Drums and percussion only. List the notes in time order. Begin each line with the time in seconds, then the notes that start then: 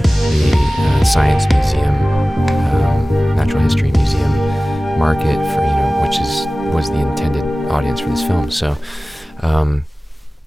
0.04 kick, crash
0.53 finger snap, kick
1.02 kick
1.51 finger snap, kick
1.75 finger snap
2.48 finger snap
3.95 kick, crash